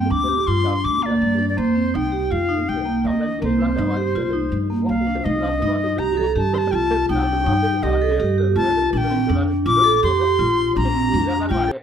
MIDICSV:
0, 0, Header, 1, 4, 480
1, 0, Start_track
1, 0, Tempo, 367647
1, 2054, Time_signature, 5, 2, 24, 8
1, 15295, End_track
2, 0, Start_track
2, 0, Title_t, "Flute"
2, 0, Program_c, 0, 73
2, 0, Note_on_c, 0, 79, 78
2, 144, Note_on_c, 0, 86, 84
2, 163, Note_off_c, 0, 79, 0
2, 614, Note_on_c, 0, 84, 83
2, 633, Note_off_c, 0, 86, 0
2, 1101, Note_on_c, 0, 86, 86
2, 1120, Note_off_c, 0, 84, 0
2, 1339, Note_on_c, 0, 77, 72
2, 1359, Note_off_c, 0, 86, 0
2, 1381, Note_on_c, 0, 74, 78
2, 1394, Note_off_c, 0, 77, 0
2, 1934, Note_off_c, 0, 74, 0
2, 1941, Note_on_c, 0, 74, 61
2, 2056, Note_on_c, 0, 72, 84
2, 2075, Note_off_c, 0, 74, 0
2, 2550, Note_on_c, 0, 79, 77
2, 2570, Note_off_c, 0, 72, 0
2, 3023, Note_on_c, 0, 77, 81
2, 3043, Note_off_c, 0, 79, 0
2, 3510, Note_on_c, 0, 79, 73
2, 3529, Note_off_c, 0, 77, 0
2, 4004, Note_on_c, 0, 75, 71
2, 4024, Note_off_c, 0, 79, 0
2, 4470, Note_off_c, 0, 75, 0
2, 4490, Note_on_c, 0, 72, 70
2, 5985, Note_off_c, 0, 72, 0
2, 6382, Note_on_c, 0, 77, 72
2, 6845, Note_on_c, 0, 75, 80
2, 6865, Note_off_c, 0, 77, 0
2, 7818, Note_on_c, 0, 82, 76
2, 7837, Note_off_c, 0, 75, 0
2, 8299, Note_off_c, 0, 82, 0
2, 8320, Note_on_c, 0, 81, 83
2, 8542, Note_on_c, 0, 84, 77
2, 8555, Note_off_c, 0, 81, 0
2, 8592, Note_on_c, 0, 81, 83
2, 8605, Note_off_c, 0, 84, 0
2, 8764, Note_on_c, 0, 79, 77
2, 8777, Note_off_c, 0, 81, 0
2, 8814, Note_on_c, 0, 81, 83
2, 8827, Note_off_c, 0, 79, 0
2, 9218, Note_off_c, 0, 81, 0
2, 9270, Note_on_c, 0, 79, 85
2, 10221, Note_on_c, 0, 75, 79
2, 10240, Note_off_c, 0, 79, 0
2, 10939, Note_off_c, 0, 75, 0
2, 11181, Note_on_c, 0, 81, 88
2, 11625, Note_off_c, 0, 81, 0
2, 11671, Note_on_c, 0, 81, 85
2, 11716, Note_on_c, 0, 79, 93
2, 11730, Note_off_c, 0, 81, 0
2, 12231, Note_off_c, 0, 79, 0
2, 12618, Note_on_c, 0, 86, 93
2, 13063, Note_off_c, 0, 86, 0
2, 13103, Note_on_c, 0, 84, 86
2, 14005, Note_off_c, 0, 84, 0
2, 14058, Note_on_c, 0, 82, 100
2, 14961, Note_off_c, 0, 82, 0
2, 15013, Note_on_c, 0, 79, 82
2, 15295, Note_off_c, 0, 79, 0
2, 15295, End_track
3, 0, Start_track
3, 0, Title_t, "Vibraphone"
3, 0, Program_c, 1, 11
3, 134, Note_on_c, 1, 62, 69
3, 346, Note_off_c, 1, 62, 0
3, 371, Note_on_c, 1, 67, 61
3, 584, Note_off_c, 1, 67, 0
3, 617, Note_on_c, 1, 65, 68
3, 827, Note_off_c, 1, 65, 0
3, 856, Note_on_c, 1, 62, 67
3, 1279, Note_off_c, 1, 62, 0
3, 1333, Note_on_c, 1, 58, 59
3, 1758, Note_off_c, 1, 58, 0
3, 1806, Note_on_c, 1, 62, 64
3, 2021, Note_off_c, 1, 62, 0
3, 2050, Note_on_c, 1, 58, 70
3, 2264, Note_off_c, 1, 58, 0
3, 2286, Note_on_c, 1, 60, 60
3, 2502, Note_off_c, 1, 60, 0
3, 2533, Note_on_c, 1, 63, 70
3, 2745, Note_off_c, 1, 63, 0
3, 2767, Note_on_c, 1, 67, 62
3, 2983, Note_off_c, 1, 67, 0
3, 3009, Note_on_c, 1, 65, 68
3, 3224, Note_off_c, 1, 65, 0
3, 3248, Note_on_c, 1, 63, 67
3, 3676, Note_off_c, 1, 63, 0
3, 3724, Note_on_c, 1, 58, 56
3, 4154, Note_off_c, 1, 58, 0
3, 4215, Note_on_c, 1, 62, 55
3, 4428, Note_off_c, 1, 62, 0
3, 4462, Note_on_c, 1, 58, 66
3, 4672, Note_off_c, 1, 58, 0
3, 4706, Note_on_c, 1, 60, 61
3, 4914, Note_off_c, 1, 60, 0
3, 4932, Note_on_c, 1, 63, 70
3, 5147, Note_off_c, 1, 63, 0
3, 5176, Note_on_c, 1, 67, 60
3, 5389, Note_off_c, 1, 67, 0
3, 5420, Note_on_c, 1, 65, 65
3, 5631, Note_off_c, 1, 65, 0
3, 5652, Note_on_c, 1, 63, 63
3, 6080, Note_off_c, 1, 63, 0
3, 6136, Note_on_c, 1, 58, 58
3, 6562, Note_off_c, 1, 58, 0
3, 6614, Note_on_c, 1, 62, 52
3, 6829, Note_off_c, 1, 62, 0
3, 6859, Note_on_c, 1, 63, 72
3, 7071, Note_off_c, 1, 63, 0
3, 7096, Note_on_c, 1, 62, 58
3, 7310, Note_off_c, 1, 62, 0
3, 7338, Note_on_c, 1, 63, 73
3, 7763, Note_off_c, 1, 63, 0
3, 7813, Note_on_c, 1, 67, 67
3, 8028, Note_off_c, 1, 67, 0
3, 8057, Note_on_c, 1, 69, 66
3, 8271, Note_off_c, 1, 69, 0
3, 8295, Note_on_c, 1, 67, 66
3, 8510, Note_off_c, 1, 67, 0
3, 8543, Note_on_c, 1, 67, 59
3, 8754, Note_off_c, 1, 67, 0
3, 8779, Note_on_c, 1, 65, 74
3, 9204, Note_off_c, 1, 65, 0
3, 9259, Note_on_c, 1, 63, 71
3, 9472, Note_off_c, 1, 63, 0
3, 9499, Note_on_c, 1, 62, 63
3, 9712, Note_off_c, 1, 62, 0
3, 9743, Note_on_c, 1, 63, 75
3, 10166, Note_off_c, 1, 63, 0
3, 10223, Note_on_c, 1, 67, 71
3, 10433, Note_off_c, 1, 67, 0
3, 10465, Note_on_c, 1, 69, 75
3, 10675, Note_off_c, 1, 69, 0
3, 10703, Note_on_c, 1, 67, 68
3, 10913, Note_off_c, 1, 67, 0
3, 10942, Note_on_c, 1, 67, 67
3, 11152, Note_off_c, 1, 67, 0
3, 11173, Note_on_c, 1, 65, 77
3, 11599, Note_off_c, 1, 65, 0
3, 11660, Note_on_c, 1, 62, 75
3, 11871, Note_off_c, 1, 62, 0
3, 11886, Note_on_c, 1, 60, 66
3, 12103, Note_off_c, 1, 60, 0
3, 12130, Note_on_c, 1, 62, 84
3, 12557, Note_off_c, 1, 62, 0
3, 12608, Note_on_c, 1, 65, 75
3, 12823, Note_off_c, 1, 65, 0
3, 12847, Note_on_c, 1, 69, 75
3, 13062, Note_off_c, 1, 69, 0
3, 13093, Note_on_c, 1, 67, 74
3, 13306, Note_off_c, 1, 67, 0
3, 13333, Note_on_c, 1, 67, 67
3, 13545, Note_off_c, 1, 67, 0
3, 13567, Note_on_c, 1, 65, 75
3, 13993, Note_off_c, 1, 65, 0
3, 14047, Note_on_c, 1, 62, 69
3, 14261, Note_off_c, 1, 62, 0
3, 14283, Note_on_c, 1, 60, 63
3, 14499, Note_off_c, 1, 60, 0
3, 14519, Note_on_c, 1, 62, 78
3, 14948, Note_off_c, 1, 62, 0
3, 15001, Note_on_c, 1, 65, 68
3, 15217, Note_off_c, 1, 65, 0
3, 15245, Note_on_c, 1, 69, 68
3, 15295, Note_off_c, 1, 69, 0
3, 15295, End_track
4, 0, Start_track
4, 0, Title_t, "Upright bass"
4, 0, Program_c, 2, 32
4, 136, Note_on_c, 2, 38, 77
4, 576, Note_off_c, 2, 38, 0
4, 619, Note_on_c, 2, 43, 75
4, 1057, Note_off_c, 2, 43, 0
4, 1101, Note_on_c, 2, 38, 76
4, 1538, Note_off_c, 2, 38, 0
4, 1587, Note_on_c, 2, 43, 69
4, 2022, Note_off_c, 2, 43, 0
4, 2060, Note_on_c, 2, 41, 84
4, 2498, Note_off_c, 2, 41, 0
4, 2545, Note_on_c, 2, 36, 85
4, 2981, Note_off_c, 2, 36, 0
4, 3019, Note_on_c, 2, 41, 77
4, 3458, Note_off_c, 2, 41, 0
4, 3509, Note_on_c, 2, 36, 68
4, 3943, Note_off_c, 2, 36, 0
4, 3978, Note_on_c, 2, 38, 64
4, 4418, Note_off_c, 2, 38, 0
4, 4466, Note_on_c, 2, 36, 88
4, 4902, Note_off_c, 2, 36, 0
4, 4941, Note_on_c, 2, 43, 82
4, 5380, Note_off_c, 2, 43, 0
4, 5424, Note_on_c, 2, 36, 74
4, 5862, Note_off_c, 2, 36, 0
4, 5898, Note_on_c, 2, 43, 74
4, 6339, Note_off_c, 2, 43, 0
4, 6383, Note_on_c, 2, 36, 71
4, 6822, Note_off_c, 2, 36, 0
4, 6861, Note_on_c, 2, 36, 81
4, 7301, Note_off_c, 2, 36, 0
4, 7340, Note_on_c, 2, 43, 77
4, 7781, Note_off_c, 2, 43, 0
4, 7814, Note_on_c, 2, 36, 72
4, 8258, Note_off_c, 2, 36, 0
4, 8298, Note_on_c, 2, 43, 77
4, 8740, Note_off_c, 2, 43, 0
4, 8781, Note_on_c, 2, 36, 76
4, 9222, Note_off_c, 2, 36, 0
4, 9258, Note_on_c, 2, 36, 77
4, 9700, Note_off_c, 2, 36, 0
4, 9742, Note_on_c, 2, 43, 78
4, 10181, Note_off_c, 2, 43, 0
4, 10222, Note_on_c, 2, 36, 82
4, 10661, Note_off_c, 2, 36, 0
4, 10700, Note_on_c, 2, 43, 80
4, 11140, Note_off_c, 2, 43, 0
4, 11173, Note_on_c, 2, 36, 76
4, 11616, Note_off_c, 2, 36, 0
4, 11657, Note_on_c, 2, 34, 86
4, 12097, Note_off_c, 2, 34, 0
4, 12135, Note_on_c, 2, 41, 82
4, 12576, Note_off_c, 2, 41, 0
4, 12608, Note_on_c, 2, 34, 86
4, 13052, Note_off_c, 2, 34, 0
4, 13095, Note_on_c, 2, 41, 86
4, 13535, Note_off_c, 2, 41, 0
4, 13567, Note_on_c, 2, 34, 79
4, 14010, Note_off_c, 2, 34, 0
4, 14055, Note_on_c, 2, 34, 85
4, 14494, Note_off_c, 2, 34, 0
4, 14540, Note_on_c, 2, 41, 82
4, 14976, Note_off_c, 2, 41, 0
4, 15021, Note_on_c, 2, 34, 78
4, 15295, Note_off_c, 2, 34, 0
4, 15295, End_track
0, 0, End_of_file